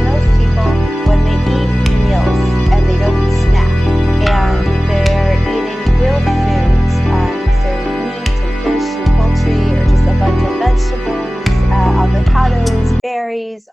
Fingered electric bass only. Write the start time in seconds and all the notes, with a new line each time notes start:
Already playing: E1
1.06 E1
1.46 B1
2.66 E1
4.26 B1
4.66 E1
5.86 E1
9.06 E1
11.46 B1
12.26 E1